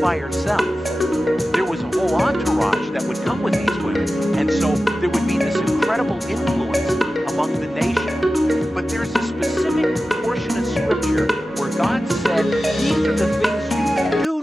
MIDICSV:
0, 0, Header, 1, 8, 480
1, 0, Start_track
1, 0, Key_signature, -6, "minor"
1, 0, Tempo, 535714
1, 42, Time_signature, 4, 2, 24, 8
1, 12768, End_track
2, 0, Start_track
2, 0, Title_t, "Ney"
2, 0, Program_c, 0, 77
2, 11559, Note_on_c, 0, 70, 94
2, 11807, Note_on_c, 0, 73, 95
2, 11821, Note_off_c, 0, 70, 0
2, 12030, Note_off_c, 0, 73, 0
2, 12035, Note_on_c, 0, 75, 94
2, 12261, Note_off_c, 0, 75, 0
2, 12279, Note_on_c, 0, 80, 105
2, 12515, Note_on_c, 0, 78, 100
2, 12528, Note_off_c, 0, 80, 0
2, 12597, Note_on_c, 0, 75, 81
2, 12611, Note_off_c, 0, 78, 0
2, 12651, Note_on_c, 0, 78, 112
2, 12664, Note_off_c, 0, 75, 0
2, 12768, Note_off_c, 0, 78, 0
2, 12768, End_track
3, 0, Start_track
3, 0, Title_t, "Synth pluck"
3, 0, Program_c, 1, 84
3, 526, Note_on_c, 1, 66, 96
3, 753, Note_off_c, 1, 66, 0
3, 765, Note_on_c, 1, 73, 93
3, 890, Note_off_c, 1, 73, 0
3, 899, Note_on_c, 1, 66, 100
3, 999, Note_off_c, 1, 66, 0
3, 1005, Note_on_c, 1, 63, 78
3, 1130, Note_off_c, 1, 63, 0
3, 1138, Note_on_c, 1, 70, 92
3, 1238, Note_off_c, 1, 70, 0
3, 1726, Note_on_c, 1, 66, 98
3, 1954, Note_off_c, 1, 66, 0
3, 1965, Note_on_c, 1, 73, 102
3, 2090, Note_off_c, 1, 73, 0
3, 2101, Note_on_c, 1, 65, 99
3, 2200, Note_off_c, 1, 65, 0
3, 2208, Note_on_c, 1, 63, 72
3, 2332, Note_off_c, 1, 63, 0
3, 2341, Note_on_c, 1, 70, 91
3, 2440, Note_off_c, 1, 70, 0
3, 2925, Note_on_c, 1, 65, 97
3, 3153, Note_off_c, 1, 65, 0
3, 3165, Note_on_c, 1, 73, 100
3, 3290, Note_off_c, 1, 73, 0
3, 3296, Note_on_c, 1, 65, 94
3, 3397, Note_off_c, 1, 65, 0
3, 3404, Note_on_c, 1, 63, 78
3, 3529, Note_off_c, 1, 63, 0
3, 3542, Note_on_c, 1, 70, 103
3, 3640, Note_off_c, 1, 70, 0
3, 3888, Note_on_c, 1, 63, 80
3, 4012, Note_off_c, 1, 63, 0
3, 4017, Note_on_c, 1, 70, 96
3, 4118, Note_off_c, 1, 70, 0
3, 4603, Note_on_c, 1, 58, 94
3, 4729, Note_off_c, 1, 58, 0
3, 4843, Note_on_c, 1, 73, 91
3, 4969, Note_off_c, 1, 73, 0
3, 4973, Note_on_c, 1, 66, 96
3, 5076, Note_off_c, 1, 66, 0
3, 5080, Note_on_c, 1, 63, 75
3, 5207, Note_off_c, 1, 63, 0
3, 5216, Note_on_c, 1, 70, 90
3, 5317, Note_off_c, 1, 70, 0
3, 5799, Note_on_c, 1, 58, 105
3, 5927, Note_off_c, 1, 58, 0
3, 6037, Note_on_c, 1, 73, 98
3, 6166, Note_off_c, 1, 73, 0
3, 6170, Note_on_c, 1, 66, 88
3, 6274, Note_off_c, 1, 66, 0
3, 6279, Note_on_c, 1, 63, 83
3, 6407, Note_off_c, 1, 63, 0
3, 6413, Note_on_c, 1, 70, 100
3, 6516, Note_off_c, 1, 70, 0
3, 7001, Note_on_c, 1, 58, 93
3, 7128, Note_off_c, 1, 58, 0
3, 7238, Note_on_c, 1, 73, 99
3, 7367, Note_off_c, 1, 73, 0
3, 7372, Note_on_c, 1, 66, 101
3, 7475, Note_off_c, 1, 66, 0
3, 7477, Note_on_c, 1, 63, 75
3, 7606, Note_off_c, 1, 63, 0
3, 7613, Note_on_c, 1, 70, 97
3, 7716, Note_off_c, 1, 70, 0
3, 8199, Note_on_c, 1, 58, 101
3, 8327, Note_off_c, 1, 58, 0
3, 8443, Note_on_c, 1, 73, 99
3, 8569, Note_off_c, 1, 73, 0
3, 8575, Note_on_c, 1, 66, 99
3, 8677, Note_off_c, 1, 66, 0
3, 8681, Note_on_c, 1, 63, 79
3, 8808, Note_off_c, 1, 63, 0
3, 8813, Note_on_c, 1, 70, 97
3, 8915, Note_off_c, 1, 70, 0
3, 9405, Note_on_c, 1, 58, 96
3, 9530, Note_off_c, 1, 58, 0
3, 9645, Note_on_c, 1, 73, 104
3, 9770, Note_off_c, 1, 73, 0
3, 9777, Note_on_c, 1, 65, 105
3, 9878, Note_off_c, 1, 65, 0
3, 9884, Note_on_c, 1, 63, 71
3, 10010, Note_off_c, 1, 63, 0
3, 10016, Note_on_c, 1, 70, 96
3, 10117, Note_off_c, 1, 70, 0
3, 10605, Note_on_c, 1, 58, 95
3, 10730, Note_off_c, 1, 58, 0
3, 10845, Note_on_c, 1, 65, 91
3, 10963, Note_off_c, 1, 65, 0
3, 10977, Note_on_c, 1, 70, 71
3, 11078, Note_off_c, 1, 70, 0
3, 11088, Note_on_c, 1, 68, 97
3, 11161, Note_off_c, 1, 68, 0
3, 11221, Note_on_c, 1, 70, 102
3, 11319, Note_off_c, 1, 70, 0
3, 11325, Note_on_c, 1, 75, 93
3, 11443, Note_off_c, 1, 75, 0
3, 11564, Note_on_c, 1, 63, 84
3, 11689, Note_off_c, 1, 63, 0
3, 11692, Note_on_c, 1, 70, 102
3, 11795, Note_off_c, 1, 70, 0
3, 12283, Note_on_c, 1, 58, 94
3, 12409, Note_off_c, 1, 58, 0
3, 12522, Note_on_c, 1, 73, 92
3, 12648, Note_off_c, 1, 73, 0
3, 12653, Note_on_c, 1, 68, 97
3, 12756, Note_off_c, 1, 68, 0
3, 12768, End_track
4, 0, Start_track
4, 0, Title_t, "Ambient pad"
4, 0, Program_c, 2, 92
4, 0, Note_on_c, 2, 66, 73
4, 0, Note_on_c, 2, 70, 78
4, 40, Note_on_c, 2, 59, 78
4, 43, Note_on_c, 2, 71, 93
4, 46, Note_on_c, 2, 63, 69
4, 1925, Note_off_c, 2, 70, 0
4, 1926, Note_off_c, 2, 66, 0
4, 1942, Note_off_c, 2, 59, 0
4, 1943, Note_off_c, 2, 71, 0
4, 1945, Note_off_c, 2, 63, 0
4, 1950, Note_on_c, 2, 56, 70
4, 1951, Note_on_c, 2, 68, 77
4, 1954, Note_on_c, 2, 53, 75
4, 1954, Note_on_c, 2, 61, 76
4, 1954, Note_on_c, 2, 73, 86
4, 3857, Note_off_c, 2, 56, 0
4, 3857, Note_off_c, 2, 68, 0
4, 3859, Note_off_c, 2, 53, 0
4, 3881, Note_on_c, 2, 58, 82
4, 3883, Note_on_c, 2, 63, 76
4, 3883, Note_on_c, 2, 66, 71
4, 7682, Note_off_c, 2, 61, 0
4, 7682, Note_off_c, 2, 73, 0
4, 7686, Note_off_c, 2, 58, 0
4, 7712, Note_on_c, 2, 70, 76
4, 7713, Note_on_c, 2, 71, 90
4, 7717, Note_on_c, 2, 59, 77
4, 9607, Note_off_c, 2, 63, 0
4, 9607, Note_off_c, 2, 66, 0
4, 9618, Note_off_c, 2, 70, 0
4, 9618, Note_off_c, 2, 71, 0
4, 9620, Note_off_c, 2, 59, 0
4, 9636, Note_on_c, 2, 68, 72
4, 9637, Note_on_c, 2, 73, 83
4, 9638, Note_on_c, 2, 53, 82
4, 9641, Note_on_c, 2, 56, 74
4, 9641, Note_on_c, 2, 61, 74
4, 11540, Note_off_c, 2, 68, 0
4, 11540, Note_off_c, 2, 73, 0
4, 11541, Note_off_c, 2, 53, 0
4, 11542, Note_off_c, 2, 56, 0
4, 11542, Note_off_c, 2, 61, 0
4, 11564, Note_on_c, 2, 70, 84
4, 11564, Note_on_c, 2, 73, 88
4, 11565, Note_on_c, 2, 63, 72
4, 11566, Note_on_c, 2, 66, 71
4, 11567, Note_on_c, 2, 61, 70
4, 12768, Note_off_c, 2, 61, 0
4, 12768, Note_off_c, 2, 63, 0
4, 12768, Note_off_c, 2, 66, 0
4, 12768, Note_off_c, 2, 70, 0
4, 12768, Note_off_c, 2, 73, 0
4, 12768, End_track
5, 0, Start_track
5, 0, Title_t, "Sub bass"
5, 0, Program_c, 3, 38
5, 43, Note_on_c, 3, 39, 90
5, 953, Note_off_c, 3, 39, 0
5, 1003, Note_on_c, 3, 34, 80
5, 1433, Note_off_c, 3, 34, 0
5, 1481, Note_on_c, 3, 34, 99
5, 1660, Note_off_c, 3, 34, 0
5, 1718, Note_on_c, 3, 37, 92
5, 2391, Note_off_c, 3, 37, 0
5, 2441, Note_on_c, 3, 32, 97
5, 2620, Note_off_c, 3, 32, 0
5, 2684, Note_on_c, 3, 32, 81
5, 2778, Note_off_c, 3, 32, 0
5, 3161, Note_on_c, 3, 37, 94
5, 3398, Note_on_c, 3, 41, 91
5, 3412, Note_off_c, 3, 37, 0
5, 3579, Note_off_c, 3, 41, 0
5, 3641, Note_on_c, 3, 32, 99
5, 3820, Note_off_c, 3, 32, 0
5, 3879, Note_on_c, 3, 39, 94
5, 4791, Note_off_c, 3, 39, 0
5, 4838, Note_on_c, 3, 34, 87
5, 5271, Note_off_c, 3, 34, 0
5, 5319, Note_on_c, 3, 34, 98
5, 5499, Note_off_c, 3, 34, 0
5, 5561, Note_on_c, 3, 39, 94
5, 6232, Note_off_c, 3, 39, 0
5, 6274, Note_on_c, 3, 34, 102
5, 6456, Note_off_c, 3, 34, 0
5, 6518, Note_on_c, 3, 34, 81
5, 6615, Note_off_c, 3, 34, 0
5, 6997, Note_on_c, 3, 39, 97
5, 7670, Note_off_c, 3, 39, 0
5, 7715, Note_on_c, 3, 39, 91
5, 8629, Note_off_c, 3, 39, 0
5, 8676, Note_on_c, 3, 34, 81
5, 9110, Note_off_c, 3, 34, 0
5, 9159, Note_on_c, 3, 34, 90
5, 9339, Note_off_c, 3, 34, 0
5, 9399, Note_on_c, 3, 37, 103
5, 10071, Note_off_c, 3, 37, 0
5, 10118, Note_on_c, 3, 32, 102
5, 10298, Note_off_c, 3, 32, 0
5, 10361, Note_on_c, 3, 32, 81
5, 10456, Note_off_c, 3, 32, 0
5, 10840, Note_on_c, 3, 34, 94
5, 11272, Note_off_c, 3, 34, 0
5, 11316, Note_on_c, 3, 37, 94
5, 11497, Note_off_c, 3, 37, 0
5, 11560, Note_on_c, 3, 39, 93
5, 12472, Note_off_c, 3, 39, 0
5, 12518, Note_on_c, 3, 34, 83
5, 12768, Note_off_c, 3, 34, 0
5, 12768, End_track
6, 0, Start_track
6, 0, Title_t, "Reverse cymbal"
6, 0, Program_c, 4, 119
6, 10603, Note_on_c, 4, 60, 60
6, 11563, Note_off_c, 4, 60, 0
6, 12768, End_track
7, 0, Start_track
7, 0, Title_t, "Udu"
7, 293, Note_on_c, 9, 64, 92
7, 383, Note_off_c, 9, 64, 0
7, 1245, Note_on_c, 9, 64, 93
7, 1335, Note_off_c, 9, 64, 0
7, 2195, Note_on_c, 9, 64, 100
7, 2285, Note_off_c, 9, 64, 0
7, 3532, Note_on_c, 9, 64, 86
7, 3622, Note_off_c, 9, 64, 0
7, 4129, Note_on_c, 9, 64, 89
7, 4218, Note_off_c, 9, 64, 0
7, 5088, Note_on_c, 9, 64, 79
7, 5178, Note_off_c, 9, 64, 0
7, 6040, Note_on_c, 9, 64, 90
7, 6130, Note_off_c, 9, 64, 0
7, 7369, Note_on_c, 9, 64, 82
7, 7459, Note_off_c, 9, 64, 0
7, 7954, Note_on_c, 9, 64, 83
7, 8044, Note_off_c, 9, 64, 0
7, 8923, Note_on_c, 9, 64, 80
7, 9013, Note_off_c, 9, 64, 0
7, 9879, Note_on_c, 9, 64, 87
7, 9969, Note_off_c, 9, 64, 0
7, 11220, Note_on_c, 9, 64, 76
7, 11310, Note_off_c, 9, 64, 0
7, 11809, Note_on_c, 9, 64, 99
7, 11899, Note_off_c, 9, 64, 0
7, 12768, End_track
8, 0, Start_track
8, 0, Title_t, "Drums"
8, 41, Note_on_c, 9, 36, 103
8, 50, Note_on_c, 9, 69, 33
8, 131, Note_off_c, 9, 36, 0
8, 139, Note_off_c, 9, 69, 0
8, 292, Note_on_c, 9, 69, 78
8, 381, Note_off_c, 9, 69, 0
8, 414, Note_on_c, 9, 36, 63
8, 425, Note_on_c, 9, 69, 46
8, 504, Note_off_c, 9, 36, 0
8, 514, Note_off_c, 9, 69, 0
8, 528, Note_on_c, 9, 37, 81
8, 531, Note_on_c, 9, 69, 34
8, 617, Note_off_c, 9, 37, 0
8, 621, Note_off_c, 9, 69, 0
8, 768, Note_on_c, 9, 69, 76
8, 858, Note_off_c, 9, 69, 0
8, 904, Note_on_c, 9, 69, 46
8, 993, Note_off_c, 9, 69, 0
8, 1013, Note_on_c, 9, 69, 32
8, 1103, Note_off_c, 9, 69, 0
8, 1241, Note_on_c, 9, 36, 101
8, 1251, Note_on_c, 9, 69, 80
8, 1331, Note_off_c, 9, 36, 0
8, 1341, Note_off_c, 9, 69, 0
8, 1381, Note_on_c, 9, 37, 76
8, 1385, Note_on_c, 9, 69, 44
8, 1471, Note_off_c, 9, 37, 0
8, 1474, Note_off_c, 9, 69, 0
8, 1492, Note_on_c, 9, 69, 36
8, 1582, Note_off_c, 9, 69, 0
8, 1614, Note_on_c, 9, 36, 100
8, 1704, Note_off_c, 9, 36, 0
8, 1727, Note_on_c, 9, 69, 76
8, 1816, Note_off_c, 9, 69, 0
8, 1862, Note_on_c, 9, 69, 44
8, 1952, Note_off_c, 9, 69, 0
8, 1962, Note_on_c, 9, 36, 107
8, 1968, Note_on_c, 9, 69, 34
8, 2051, Note_off_c, 9, 36, 0
8, 2057, Note_off_c, 9, 69, 0
8, 2205, Note_on_c, 9, 69, 74
8, 2294, Note_off_c, 9, 69, 0
8, 2334, Note_on_c, 9, 36, 58
8, 2340, Note_on_c, 9, 69, 46
8, 2424, Note_off_c, 9, 36, 0
8, 2429, Note_off_c, 9, 69, 0
8, 2445, Note_on_c, 9, 37, 78
8, 2449, Note_on_c, 9, 69, 35
8, 2535, Note_off_c, 9, 37, 0
8, 2538, Note_off_c, 9, 69, 0
8, 2684, Note_on_c, 9, 69, 73
8, 2774, Note_off_c, 9, 69, 0
8, 2821, Note_on_c, 9, 69, 45
8, 2910, Note_off_c, 9, 69, 0
8, 2921, Note_on_c, 9, 36, 96
8, 2931, Note_on_c, 9, 69, 32
8, 3011, Note_off_c, 9, 36, 0
8, 3021, Note_off_c, 9, 69, 0
8, 3162, Note_on_c, 9, 36, 107
8, 3166, Note_on_c, 9, 69, 78
8, 3251, Note_off_c, 9, 36, 0
8, 3256, Note_off_c, 9, 69, 0
8, 3295, Note_on_c, 9, 37, 71
8, 3299, Note_on_c, 9, 69, 41
8, 3385, Note_off_c, 9, 37, 0
8, 3388, Note_off_c, 9, 69, 0
8, 3408, Note_on_c, 9, 69, 33
8, 3498, Note_off_c, 9, 69, 0
8, 3647, Note_on_c, 9, 69, 73
8, 3737, Note_off_c, 9, 69, 0
8, 3780, Note_on_c, 9, 69, 43
8, 3870, Note_off_c, 9, 69, 0
8, 3881, Note_on_c, 9, 36, 98
8, 3886, Note_on_c, 9, 69, 31
8, 3971, Note_off_c, 9, 36, 0
8, 3976, Note_off_c, 9, 69, 0
8, 4126, Note_on_c, 9, 69, 78
8, 4216, Note_off_c, 9, 69, 0
8, 4254, Note_on_c, 9, 36, 60
8, 4261, Note_on_c, 9, 69, 44
8, 4344, Note_off_c, 9, 36, 0
8, 4351, Note_off_c, 9, 69, 0
8, 4364, Note_on_c, 9, 37, 76
8, 4367, Note_on_c, 9, 69, 33
8, 4453, Note_off_c, 9, 37, 0
8, 4457, Note_off_c, 9, 69, 0
8, 4606, Note_on_c, 9, 69, 76
8, 4696, Note_off_c, 9, 69, 0
8, 4738, Note_on_c, 9, 69, 43
8, 4828, Note_off_c, 9, 69, 0
8, 4845, Note_on_c, 9, 69, 30
8, 4935, Note_off_c, 9, 69, 0
8, 5080, Note_on_c, 9, 36, 98
8, 5085, Note_on_c, 9, 69, 72
8, 5170, Note_off_c, 9, 36, 0
8, 5174, Note_off_c, 9, 69, 0
8, 5218, Note_on_c, 9, 37, 70
8, 5222, Note_on_c, 9, 69, 42
8, 5308, Note_off_c, 9, 37, 0
8, 5311, Note_off_c, 9, 69, 0
8, 5327, Note_on_c, 9, 69, 32
8, 5417, Note_off_c, 9, 69, 0
8, 5453, Note_on_c, 9, 36, 94
8, 5543, Note_off_c, 9, 36, 0
8, 5565, Note_on_c, 9, 69, 71
8, 5654, Note_off_c, 9, 69, 0
8, 5701, Note_on_c, 9, 69, 44
8, 5790, Note_off_c, 9, 69, 0
8, 5799, Note_on_c, 9, 36, 100
8, 5806, Note_on_c, 9, 69, 28
8, 5889, Note_off_c, 9, 36, 0
8, 5896, Note_off_c, 9, 69, 0
8, 6043, Note_on_c, 9, 69, 77
8, 6133, Note_off_c, 9, 69, 0
8, 6171, Note_on_c, 9, 36, 60
8, 6179, Note_on_c, 9, 69, 43
8, 6260, Note_off_c, 9, 36, 0
8, 6269, Note_off_c, 9, 69, 0
8, 6282, Note_on_c, 9, 37, 74
8, 6286, Note_on_c, 9, 69, 34
8, 6372, Note_off_c, 9, 37, 0
8, 6375, Note_off_c, 9, 69, 0
8, 6526, Note_on_c, 9, 69, 72
8, 6615, Note_off_c, 9, 69, 0
8, 6659, Note_on_c, 9, 69, 43
8, 6749, Note_off_c, 9, 69, 0
8, 6757, Note_on_c, 9, 36, 98
8, 6764, Note_on_c, 9, 69, 29
8, 6847, Note_off_c, 9, 36, 0
8, 6854, Note_off_c, 9, 69, 0
8, 6997, Note_on_c, 9, 36, 95
8, 7005, Note_on_c, 9, 69, 73
8, 7086, Note_off_c, 9, 36, 0
8, 7095, Note_off_c, 9, 69, 0
8, 7138, Note_on_c, 9, 37, 74
8, 7141, Note_on_c, 9, 69, 43
8, 7228, Note_off_c, 9, 37, 0
8, 7231, Note_off_c, 9, 69, 0
8, 7251, Note_on_c, 9, 69, 33
8, 7341, Note_off_c, 9, 69, 0
8, 7487, Note_on_c, 9, 69, 72
8, 7577, Note_off_c, 9, 69, 0
8, 7622, Note_on_c, 9, 69, 42
8, 7711, Note_off_c, 9, 69, 0
8, 7717, Note_on_c, 9, 36, 95
8, 7728, Note_on_c, 9, 69, 30
8, 7806, Note_off_c, 9, 36, 0
8, 7818, Note_off_c, 9, 69, 0
8, 7966, Note_on_c, 9, 69, 69
8, 8056, Note_off_c, 9, 69, 0
8, 8090, Note_on_c, 9, 36, 58
8, 8102, Note_on_c, 9, 69, 40
8, 8180, Note_off_c, 9, 36, 0
8, 8192, Note_off_c, 9, 69, 0
8, 8203, Note_on_c, 9, 37, 74
8, 8206, Note_on_c, 9, 69, 31
8, 8293, Note_off_c, 9, 37, 0
8, 8296, Note_off_c, 9, 69, 0
8, 8449, Note_on_c, 9, 69, 72
8, 8538, Note_off_c, 9, 69, 0
8, 8583, Note_on_c, 9, 69, 40
8, 8672, Note_off_c, 9, 69, 0
8, 8690, Note_on_c, 9, 69, 28
8, 8779, Note_off_c, 9, 69, 0
8, 8919, Note_on_c, 9, 36, 96
8, 8926, Note_on_c, 9, 69, 67
8, 9009, Note_off_c, 9, 36, 0
8, 9016, Note_off_c, 9, 69, 0
8, 9058, Note_on_c, 9, 37, 70
8, 9061, Note_on_c, 9, 69, 39
8, 9147, Note_off_c, 9, 37, 0
8, 9151, Note_off_c, 9, 69, 0
8, 9171, Note_on_c, 9, 69, 31
8, 9261, Note_off_c, 9, 69, 0
8, 9293, Note_on_c, 9, 36, 93
8, 9382, Note_off_c, 9, 36, 0
8, 9406, Note_on_c, 9, 69, 64
8, 9495, Note_off_c, 9, 69, 0
8, 9537, Note_on_c, 9, 69, 39
8, 9627, Note_off_c, 9, 69, 0
8, 9640, Note_on_c, 9, 36, 102
8, 9644, Note_on_c, 9, 69, 29
8, 9729, Note_off_c, 9, 36, 0
8, 9733, Note_off_c, 9, 69, 0
8, 9879, Note_on_c, 9, 69, 75
8, 9969, Note_off_c, 9, 69, 0
8, 10013, Note_on_c, 9, 69, 42
8, 10014, Note_on_c, 9, 36, 60
8, 10103, Note_off_c, 9, 36, 0
8, 10103, Note_off_c, 9, 69, 0
8, 10119, Note_on_c, 9, 37, 75
8, 10122, Note_on_c, 9, 69, 33
8, 10208, Note_off_c, 9, 37, 0
8, 10212, Note_off_c, 9, 69, 0
8, 10363, Note_on_c, 9, 69, 72
8, 10453, Note_off_c, 9, 69, 0
8, 10496, Note_on_c, 9, 69, 42
8, 10586, Note_off_c, 9, 69, 0
8, 10601, Note_on_c, 9, 36, 99
8, 10603, Note_on_c, 9, 69, 31
8, 10691, Note_off_c, 9, 36, 0
8, 10693, Note_off_c, 9, 69, 0
8, 10841, Note_on_c, 9, 36, 91
8, 10844, Note_on_c, 9, 69, 73
8, 10930, Note_off_c, 9, 36, 0
8, 10933, Note_off_c, 9, 69, 0
8, 10981, Note_on_c, 9, 37, 77
8, 10984, Note_on_c, 9, 69, 39
8, 11071, Note_off_c, 9, 37, 0
8, 11074, Note_off_c, 9, 69, 0
8, 11088, Note_on_c, 9, 69, 34
8, 11178, Note_off_c, 9, 69, 0
8, 11327, Note_on_c, 9, 69, 70
8, 11417, Note_off_c, 9, 69, 0
8, 11459, Note_on_c, 9, 69, 38
8, 11548, Note_off_c, 9, 69, 0
8, 11560, Note_on_c, 9, 36, 107
8, 11569, Note_on_c, 9, 69, 30
8, 11650, Note_off_c, 9, 36, 0
8, 11658, Note_off_c, 9, 69, 0
8, 11804, Note_on_c, 9, 69, 76
8, 11894, Note_off_c, 9, 69, 0
8, 11934, Note_on_c, 9, 36, 61
8, 11939, Note_on_c, 9, 69, 41
8, 12023, Note_off_c, 9, 36, 0
8, 12029, Note_off_c, 9, 69, 0
8, 12045, Note_on_c, 9, 37, 83
8, 12048, Note_on_c, 9, 69, 35
8, 12134, Note_off_c, 9, 37, 0
8, 12138, Note_off_c, 9, 69, 0
8, 12284, Note_on_c, 9, 69, 73
8, 12374, Note_off_c, 9, 69, 0
8, 12421, Note_on_c, 9, 69, 45
8, 12510, Note_off_c, 9, 69, 0
8, 12524, Note_on_c, 9, 69, 31
8, 12614, Note_off_c, 9, 69, 0
8, 12768, End_track
0, 0, End_of_file